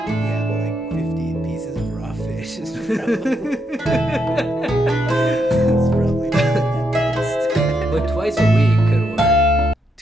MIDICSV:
0, 0, Header, 1, 6, 480
1, 0, Start_track
1, 0, Tempo, 840336
1, 37, Time_signature, 9, 3, 24, 8
1, 2677, Tempo, 816327
1, 5645, End_track
2, 0, Start_track
2, 0, Title_t, "Bouzouki"
2, 0, Program_c, 0, 25
2, 52, Note_on_c, 0, 62, 74
2, 1709, Note_off_c, 0, 62, 0
2, 2167, Note_on_c, 0, 71, 63
2, 2203, Note_off_c, 0, 71, 0
2, 2205, Note_on_c, 0, 69, 73
2, 2678, Note_off_c, 0, 69, 0
2, 2680, Note_on_c, 0, 68, 64
2, 2792, Note_off_c, 0, 68, 0
2, 2802, Note_on_c, 0, 71, 80
2, 2913, Note_off_c, 0, 71, 0
2, 2921, Note_on_c, 0, 72, 90
2, 3624, Note_off_c, 0, 72, 0
2, 3652, Note_on_c, 0, 74, 79
2, 3987, Note_off_c, 0, 74, 0
2, 4007, Note_on_c, 0, 76, 90
2, 4119, Note_off_c, 0, 76, 0
2, 4133, Note_on_c, 0, 72, 84
2, 4338, Note_off_c, 0, 72, 0
2, 4342, Note_on_c, 0, 76, 69
2, 4370, Note_off_c, 0, 76, 0
2, 4372, Note_on_c, 0, 74, 92
2, 4824, Note_off_c, 0, 74, 0
2, 4842, Note_on_c, 0, 76, 97
2, 5295, Note_off_c, 0, 76, 0
2, 5319, Note_on_c, 0, 77, 116
2, 5645, Note_off_c, 0, 77, 0
2, 5645, End_track
3, 0, Start_track
3, 0, Title_t, "Mandolin"
3, 0, Program_c, 1, 25
3, 39, Note_on_c, 1, 69, 64
3, 1703, Note_off_c, 1, 69, 0
3, 2165, Note_on_c, 1, 62, 46
3, 2199, Note_off_c, 1, 62, 0
3, 2204, Note_on_c, 1, 64, 77
3, 2655, Note_off_c, 1, 64, 0
3, 2674, Note_on_c, 1, 59, 68
3, 2789, Note_off_c, 1, 59, 0
3, 2795, Note_on_c, 1, 62, 65
3, 2909, Note_off_c, 1, 62, 0
3, 2911, Note_on_c, 1, 64, 71
3, 3619, Note_off_c, 1, 64, 0
3, 3638, Note_on_c, 1, 68, 87
3, 3980, Note_off_c, 1, 68, 0
3, 3995, Note_on_c, 1, 68, 72
3, 4111, Note_off_c, 1, 68, 0
3, 4113, Note_on_c, 1, 64, 73
3, 4308, Note_off_c, 1, 64, 0
3, 4330, Note_on_c, 1, 68, 65
3, 4358, Note_off_c, 1, 68, 0
3, 4360, Note_on_c, 1, 65, 84
3, 4818, Note_off_c, 1, 65, 0
3, 4844, Note_on_c, 1, 69, 90
3, 5296, Note_off_c, 1, 69, 0
3, 5325, Note_on_c, 1, 69, 84
3, 5645, Note_off_c, 1, 69, 0
3, 5645, End_track
4, 0, Start_track
4, 0, Title_t, "Nylon-string guitar"
4, 0, Program_c, 2, 24
4, 37, Note_on_c, 2, 57, 57
4, 280, Note_on_c, 2, 69, 54
4, 283, Note_on_c, 2, 71, 42
4, 283, Note_on_c, 2, 73, 51
4, 507, Note_off_c, 2, 57, 0
4, 521, Note_on_c, 2, 52, 68
4, 667, Note_off_c, 2, 69, 0
4, 668, Note_off_c, 2, 71, 0
4, 669, Note_off_c, 2, 73, 0
4, 766, Note_on_c, 2, 69, 49
4, 768, Note_on_c, 2, 71, 45
4, 769, Note_on_c, 2, 73, 53
4, 990, Note_off_c, 2, 52, 0
4, 1007, Note_on_c, 2, 57, 58
4, 1150, Note_off_c, 2, 69, 0
4, 1151, Note_off_c, 2, 71, 0
4, 1152, Note_off_c, 2, 73, 0
4, 1246, Note_on_c, 2, 69, 45
4, 1251, Note_on_c, 2, 71, 39
4, 1252, Note_on_c, 2, 73, 52
4, 1472, Note_off_c, 2, 57, 0
4, 1486, Note_on_c, 2, 52, 66
4, 1630, Note_off_c, 2, 69, 0
4, 1631, Note_off_c, 2, 71, 0
4, 1633, Note_off_c, 2, 73, 0
4, 1720, Note_on_c, 2, 69, 48
4, 1723, Note_on_c, 2, 71, 42
4, 1725, Note_on_c, 2, 73, 47
4, 1949, Note_off_c, 2, 52, 0
4, 1951, Note_off_c, 2, 69, 0
4, 1955, Note_off_c, 2, 71, 0
4, 1956, Note_off_c, 2, 73, 0
4, 1958, Note_on_c, 2, 69, 41
4, 1961, Note_on_c, 2, 71, 39
4, 1964, Note_on_c, 2, 73, 54
4, 2151, Note_off_c, 2, 69, 0
4, 2153, Note_off_c, 2, 71, 0
4, 2154, Note_off_c, 2, 73, 0
4, 2202, Note_on_c, 2, 52, 60
4, 2436, Note_on_c, 2, 64, 54
4, 2441, Note_on_c, 2, 71, 58
4, 2663, Note_off_c, 2, 52, 0
4, 2674, Note_on_c, 2, 47, 67
4, 2821, Note_off_c, 2, 64, 0
4, 2824, Note_off_c, 2, 71, 0
4, 2917, Note_on_c, 2, 64, 54
4, 2919, Note_on_c, 2, 68, 47
4, 3147, Note_off_c, 2, 47, 0
4, 3161, Note_on_c, 2, 52, 63
4, 3306, Note_off_c, 2, 64, 0
4, 3308, Note_off_c, 2, 68, 0
4, 3402, Note_on_c, 2, 64, 50
4, 3402, Note_on_c, 2, 68, 44
4, 3632, Note_off_c, 2, 52, 0
4, 3643, Note_on_c, 2, 47, 68
4, 3789, Note_off_c, 2, 64, 0
4, 3790, Note_off_c, 2, 68, 0
4, 3883, Note_on_c, 2, 68, 48
4, 3885, Note_on_c, 2, 64, 50
4, 4112, Note_off_c, 2, 47, 0
4, 4118, Note_off_c, 2, 64, 0
4, 4121, Note_off_c, 2, 68, 0
4, 4125, Note_on_c, 2, 64, 50
4, 4128, Note_on_c, 2, 68, 45
4, 4318, Note_off_c, 2, 64, 0
4, 4320, Note_off_c, 2, 68, 0
4, 4366, Note_on_c, 2, 50, 73
4, 4600, Note_off_c, 2, 50, 0
4, 4603, Note_on_c, 2, 62, 54
4, 4605, Note_on_c, 2, 76, 48
4, 4608, Note_on_c, 2, 65, 64
4, 4843, Note_on_c, 2, 57, 70
4, 4985, Note_off_c, 2, 62, 0
4, 4987, Note_off_c, 2, 76, 0
4, 4988, Note_off_c, 2, 65, 0
4, 5081, Note_on_c, 2, 62, 54
4, 5085, Note_on_c, 2, 65, 64
4, 5305, Note_off_c, 2, 57, 0
4, 5318, Note_on_c, 2, 50, 68
4, 5461, Note_off_c, 2, 62, 0
4, 5464, Note_off_c, 2, 65, 0
4, 5553, Note_on_c, 2, 62, 50
4, 5558, Note_on_c, 2, 65, 48
4, 5645, Note_off_c, 2, 50, 0
4, 5645, Note_off_c, 2, 62, 0
4, 5645, Note_off_c, 2, 65, 0
4, 5645, End_track
5, 0, Start_track
5, 0, Title_t, "Upright bass"
5, 0, Program_c, 3, 32
5, 36, Note_on_c, 3, 33, 83
5, 376, Note_off_c, 3, 33, 0
5, 519, Note_on_c, 3, 40, 98
5, 858, Note_off_c, 3, 40, 0
5, 1003, Note_on_c, 3, 33, 99
5, 1340, Note_off_c, 3, 33, 0
5, 2201, Note_on_c, 3, 28, 94
5, 2534, Note_off_c, 3, 28, 0
5, 2674, Note_on_c, 3, 35, 95
5, 3015, Note_off_c, 3, 35, 0
5, 3159, Note_on_c, 3, 28, 117
5, 3499, Note_off_c, 3, 28, 0
5, 3647, Note_on_c, 3, 35, 103
5, 4152, Note_off_c, 3, 35, 0
5, 4369, Note_on_c, 3, 38, 106
5, 4703, Note_off_c, 3, 38, 0
5, 4850, Note_on_c, 3, 33, 100
5, 5181, Note_off_c, 3, 33, 0
5, 5324, Note_on_c, 3, 38, 121
5, 5645, Note_off_c, 3, 38, 0
5, 5645, End_track
6, 0, Start_track
6, 0, Title_t, "Darbuka"
6, 2201, Note_on_c, 9, 64, 98
6, 2259, Note_off_c, 9, 64, 0
6, 2440, Note_on_c, 9, 63, 78
6, 2497, Note_off_c, 9, 63, 0
6, 2561, Note_on_c, 9, 63, 24
6, 2618, Note_off_c, 9, 63, 0
6, 2676, Note_on_c, 9, 63, 75
6, 2734, Note_off_c, 9, 63, 0
6, 2919, Note_on_c, 9, 63, 73
6, 2977, Note_off_c, 9, 63, 0
6, 3163, Note_on_c, 9, 63, 72
6, 3222, Note_off_c, 9, 63, 0
6, 3286, Note_on_c, 9, 63, 28
6, 3345, Note_off_c, 9, 63, 0
6, 3404, Note_on_c, 9, 63, 77
6, 3463, Note_off_c, 9, 63, 0
6, 3646, Note_on_c, 9, 64, 95
6, 3705, Note_off_c, 9, 64, 0
6, 4007, Note_on_c, 9, 63, 28
6, 4065, Note_off_c, 9, 63, 0
6, 4131, Note_on_c, 9, 63, 70
6, 4190, Note_off_c, 9, 63, 0
6, 4365, Note_on_c, 9, 64, 96
6, 4424, Note_off_c, 9, 64, 0
6, 4609, Note_on_c, 9, 63, 74
6, 4668, Note_off_c, 9, 63, 0
6, 4731, Note_on_c, 9, 63, 26
6, 4790, Note_off_c, 9, 63, 0
6, 4851, Note_on_c, 9, 63, 62
6, 4909, Note_off_c, 9, 63, 0
6, 4970, Note_on_c, 9, 63, 25
6, 5029, Note_off_c, 9, 63, 0
6, 5087, Note_on_c, 9, 63, 64
6, 5146, Note_off_c, 9, 63, 0
6, 5325, Note_on_c, 9, 63, 65
6, 5383, Note_off_c, 9, 63, 0
6, 5445, Note_on_c, 9, 63, 26
6, 5504, Note_off_c, 9, 63, 0
6, 5560, Note_on_c, 9, 63, 64
6, 5618, Note_off_c, 9, 63, 0
6, 5645, End_track
0, 0, End_of_file